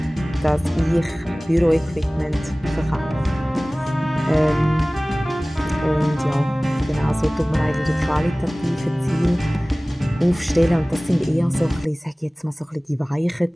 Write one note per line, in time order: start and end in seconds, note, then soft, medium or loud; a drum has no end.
0.03 muted clean electric guitar stroke soft
0.03 closed hi-hat soft
0.16 0.48 C2 medium
0.16 0.37 D#3 medium
0.16 0.36 F3 medium
0.16 0.37 A#3 medium
0.16 0.37 D4 medium
0.16 0.37 G4 medium
0.16 closed hi-hat medium
0.16 high conga medium
0.16 low conga medium
0.34 kick medium
0.34 snare medium
0.47 0.79 F2 medium
0.47 0.67 D#3 medium
0.47 muted clean electric guitar stroke soft
0.47 kick medium
0.47 closed hi-hat soft
0.47 high conga medium
0.47 low conga medium
0.64 0.82 A#3 medium
0.64 0.82 D4 medium
0.64 0.82 D#4 medium
0.64 0.82 F4 medium
0.64 muted clean electric guitar stroke soft
0.64 snare medium
0.64 closed hi-hat soft
0.78 1.28 A#1 loud
0.78 0.99 D#3 medium
0.78 0.98 D#3 medium
0.78 0.98 A#3 medium
0.78 0.99 D4 medium
0.78 0.99 G4 medium
0.78 kick medium
0.78 closed hi-hat medium
0.78 high conga soft
0.95 closed hi-hat soft
0.95 high conga medium
1.08 1.15 D#4 medium
1.08 1.16 G4 medium
1.08 muted clean electric guitar stroke soft
1.08 closed hi-hat medium
1.08 low conga medium
1.25 1.37 G2 medium
1.25 1.45 F3 medium
1.25 1.43 A#3 medium
1.25 1.40 A#3 medium
1.25 1.43 D4 medium
1.25 1.41 D4 medium
1.25 1.43 D#4 medium
1.25 1.44 G4 medium
1.25 1.41 G4 medium
1.25 closed hi-hat soft
1.41 muted fingered electric bass stroke soft
1.41 muted clean electric guitar stroke soft
1.41 closed hi-hat medium
1.41 high conga soft
1.57 1.88 C2 medium
1.57 1.71 D#3 medium
1.57 1.76 G3 medium
1.57 1.71 A#3 medium
1.57 1.71 D4 medium
1.57 1.71 G4 medium
1.57 kick medium
1.57 closed hi-hat soft
1.57 high conga medium
1.71 1.84 A#3 medium
1.71 1.84 D4 medium
1.71 1.85 D#4 medium
1.71 1.85 G4 medium
1.71 muted clean electric guitar stroke soft
1.71 open hi-hat medium
1.71 low conga medium
1.88 2.22 D#2 medium
1.88 2.06 F3 medium
1.88 muted clean electric guitar stroke soft
2.02 2.27 A#3 medium
2.02 2.27 D4 medium
2.02 2.27 D#4 medium
2.02 2.28 G4 medium
2.02 kick medium
2.02 closed hi-hat medium
2.02 high conga soft
2.19 muted clean electric guitar stroke soft
2.19 closed hi-hat soft
2.33 2.57 C2 medium
2.33 2.49 D#3 medium
2.33 2.51 G3 medium
2.33 2.50 A#3 medium
2.33 2.50 D4 medium
2.33 2.49 G4 medium
2.33 kick medium
2.33 snare medium
2.33 closed hi-hat medium
2.33 high conga medium
2.49 muted clean electric guitar stroke soft
2.49 closed hi-hat soft
2.49 high conga medium
2.63 2.91 A#1 medium
2.63 2.83 D#3 medium
2.63 2.82 F3 medium
2.63 2.83 A#3 medium
2.63 2.77 A#3 medium
2.63 2.83 D4 medium
2.63 2.77 D4 medium
2.63 2.77 D#4 medium
2.63 2.83 G4 medium
2.63 2.78 G4 medium
2.63 snare soft
2.63 low conga loud
2.80 mid tom soft
2.80 low conga medium
2.93 3.22 C2 medium
2.93 3.13 D#3 medium
2.93 3.19 A#3 medium
2.93 3.19 D4 medium
2.93 3.20 D#4 medium
2.93 3.11 D#4 medium
2.93 3.19 G4 medium
2.93 muted clean electric guitar stroke soft
2.93 mid tom medium
2.93 low conga medium
2.98 3.12 D#4 medium
3.11 3.76 C4 medium
3.11 muted clean electric guitar stroke soft
3.11 floor tom medium
3.11 low conga medium
3.25 3.49 C2 loud
3.25 3.42 D#3 medium
3.25 3.44 F3 medium
3.25 3.42 A3 medium
3.25 3.41 D4 medium
3.25 3.41 G4 medium
3.25 kick medium
3.25 snare soft
3.25 closed hi-hat medium
3.42 muted clean electric guitar stroke soft
3.55 3.74 F3 medium
3.55 muted clean electric guitar stroke soft
3.55 snare medium
3.55 closed hi-hat medium
3.55 high conga loud
3.72 3.84 C3 medium
3.72 4.35 D#4 loud
3.72 4.37 D#4 medium
3.72 closed hi-hat medium
3.86 4.34 C3 medium
3.86 4.05 D#3 medium
3.86 muted clean electric guitar stroke soft
3.86 closed hi-hat medium
3.86 low conga medium
4.02 high conga medium
4.16 4.34 D#3 medium
4.16 4.33 A3 medium
4.16 4.33 D4 medium
4.16 4.32 G4 medium
4.16 open hi-hat medium
4.16 high conga medium
4.16 low conga medium
4.33 4.43 F3 medium
4.33 4.93 F4 loud
4.33 4.96 F4 medium
4.33 muted clean electric guitar stroke soft
4.33 kick medium
4.33 snare medium
4.47 4.72 A1 medium
4.47 4.64 D#3 medium
4.47 4.67 D#3 medium
4.47 4.63 A3 medium
4.47 4.63 G4 medium
4.47 muted clean electric guitar stroke medium
4.47 snare soft
4.47 closed hi-hat medium
4.64 muted clean electric guitar stroke soft
4.64 high conga medium
4.78 muted clean electric guitar stroke soft
4.78 kick medium
4.78 snare medium
4.78 closed hi-hat medium
4.94 5.07 C2 medium
4.94 5.23 G4 loud
4.94 5.25 G4 medium
4.94 closed hi-hat medium
5.09 5.23 A1 medium
5.09 5.27 C3 medium
5.09 5.26 D#3 medium
5.09 5.24 A3 medium
5.09 5.24 D4 medium
5.09 5.24 G4 medium
5.09 closed hi-hat medium
5.09 high conga medium
5.25 5.39 F4 medium
5.25 5.41 F4 medium
5.25 muted clean electric guitar stroke soft
5.25 muted fingered electric bass stroke soft
5.25 snare soft
5.39 5.64 D#2 medium
5.39 5.59 D#3 medium
5.39 muted clean electric guitar stroke soft
5.39 snare soft
5.39 open hi-hat medium
5.39 low conga medium
5.56 5.69 A3 soft
5.56 5.69 D4 soft
5.56 6.14 D#4 loud
5.56 6.15 D#4 medium
5.56 5.69 G4 medium
5.56 kick medium
5.56 snare medium
5.56 closed hi-hat medium
5.70 5.95 C2 loud
5.70 5.87 D#3 medium
5.70 5.90 F3 medium
5.70 5.86 A3 medium
5.70 5.86 D4 medium
5.70 5.86 G4 medium
5.70 kick medium
5.70 snare soft
5.70 closed hi-hat medium
5.87 muted clean electric guitar stroke soft
6.01 6.20 F3 medium
6.01 muted clean electric guitar stroke soft
6.01 snare medium
6.01 closed hi-hat medium
6.01 high conga medium
6.17 6.29 C3 medium
6.17 6.60 C4 medium
6.17 6.61 C4 medium
6.17 closed hi-hat medium
6.32 6.80 C3 medium
6.32 6.51 D#3 medium
6.32 muted clean electric guitar stroke soft
6.32 closed hi-hat medium
6.48 high conga medium
6.63 6.80 D#3 medium
6.63 6.79 A3 medium
6.63 6.77 C4 medium
6.63 6.78 C4 medium
6.63 6.78 D4 medium
6.63 6.78 G4 medium
6.63 open hi-hat medium
6.63 high conga medium
6.63 low conga medium
6.78 6.87 F3 medium
6.78 muted clean electric guitar stroke soft
6.78 kick medium
6.78 snare medium
6.78 closed hi-hat medium
6.93 7.17 A1 loud
6.93 7.11 D#3 medium
6.93 7.10 D#3 medium
6.93 7.09 A3 medium
6.93 7.82 A3 medium
6.93 7.09 D4 medium
6.93 7.09 G4 medium
6.93 closed hi-hat medium
7.10 muted clean electric guitar stroke soft
7.10 high conga medium
7.23 muted clean electric guitar stroke soft
7.23 kick medium
7.23 snare medium
7.23 closed hi-hat medium
7.40 7.52 C2 medium
7.40 closed hi-hat medium
7.54 7.68 A1 loud
7.54 7.73 C3 medium
7.54 7.72 D#3 medium
7.54 7.71 A3 medium
7.54 7.99 C4 loud
7.54 7.71 D4 medium
7.54 7.70 G4 medium
7.54 kick medium
7.54 closed hi-hat medium
7.54 high conga medium
7.71 muted fingered electric bass stroke soft
7.71 muted clean electric guitar stroke medium
7.85 8.09 D#2 loud
7.85 8.04 D#3 medium
7.85 muted clean electric guitar stroke soft
7.85 open hi-hat medium
7.85 low conga medium
8.01 8.15 A3 soft
8.01 8.16 C4 medium
8.01 8.15 D4 medium
8.01 8.16 G4 medium
8.01 kick medium
8.01 snare medium
8.01 closed hi-hat medium
8.16 8.40 C2 loud
8.16 8.33 D#3 medium
8.16 8.35 F3 medium
8.16 8.32 A3 loud
8.16 8.32 D4 loud
8.16 8.31 G4 loud
8.16 kick medium
8.16 snare soft
8.16 closed hi-hat medium
8.32 9.52 G3 medium
8.32 muted clean electric guitar stroke medium
8.47 8.66 F3 medium
8.47 muted clean electric guitar stroke soft
8.47 snare medium
8.47 closed hi-hat soft
8.47 high conga medium
8.64 8.75 C3 medium
8.64 snare soft
8.64 closed hi-hat medium
8.77 9.25 C3 medium
8.77 8.96 D#3 medium
8.77 muted clean electric guitar stroke soft
8.77 closed hi-hat medium
8.77 low conga medium
9.07 9.24 D#3 medium
9.07 9.24 A3 medium
9.07 9.24 D4 medium
9.07 9.23 G4 medium
9.07 open hi-hat medium
9.07 high conga medium
9.07 low conga medium
9.25 9.34 F3 medium
9.25 muted clean electric guitar stroke soft
9.25 kick medium
9.25 snare medium
9.39 9.63 A1 loud
9.39 9.56 D#3 medium
9.39 9.57 D#3 medium
9.39 9.55 A3 medium
9.39 9.54 D4 medium
9.39 9.54 G4 loud
9.39 snare soft
9.39 closed hi-hat medium
9.55 muted clean electric guitar stroke soft
9.55 high conga loud
9.70 muted clean electric guitar stroke soft
9.70 kick medium
9.70 snare medium
9.70 closed hi-hat medium
9.86 9.97 C2 medium
9.86 snare soft
9.86 closed hi-hat medium
10.00 10.13 A1 medium
10.00 10.19 C3 medium
10.00 10.17 D#3 medium
10.00 10.16 A3 medium
10.00 10.16 D4 medium
10.00 10.16 G4 medium
10.00 closed hi-hat medium
10.00 high conga loud
10.00 low conga medium
10.17 muted clean electric guitar stroke medium
10.17 muted fingered electric bass stroke soft
10.17 snare soft
10.30 10.55 D#2 loud
10.30 10.49 D#3 medium
10.30 muted clean electric guitar stroke medium
10.30 snare soft
10.30 open hi-hat medium
10.30 high conga medium
10.30 low conga medium
10.48 10.61 A3 medium
10.48 10.61 D4 medium
10.48 10.62 G4 medium
10.48 kick medium
10.48 snare medium
10.48 closed hi-hat medium
10.61 10.86 C2 loud
10.61 10.79 D#3 medium
10.61 10.80 F3 medium
10.61 10.78 A3 medium
10.61 10.77 D4 medium
10.61 10.77 G4 loud
10.61 kick medium
10.61 snare soft
10.61 closed hi-hat medium
10.78 muted clean electric guitar stroke soft
10.93 11.11 F3 medium
10.93 muted clean electric guitar stroke soft
10.93 snare medium
10.93 closed hi-hat medium
10.93 high conga medium
11.09 11.20 C3 medium
11.09 snare soft
11.09 closed hi-hat soft
11.23 11.71 C3 medium
11.23 11.41 D#3 medium
11.23 muted clean electric guitar stroke soft
11.23 closed hi-hat medium
11.23 low conga medium
11.40 high conga medium
11.53 11.70 D#3 medium
11.53 11.70 A3 medium
11.53 11.70 D4 medium
11.53 11.70 G4 medium
11.53 open hi-hat medium
11.53 high conga medium
11.53 low conga medium
11.70 11.79 F3 medium
11.70 muted clean electric guitar stroke soft
11.70 kick medium
11.70 snare medium
11.70 closed hi-hat medium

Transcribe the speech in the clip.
dass ich Büroequipment verkaufe. Ähm, und ja, genau so tut man eigentlich die qualitativen Ziele aufstellen. Und das sind eher so ein bisschen, sage jetzt mal so ein bisschen die weichen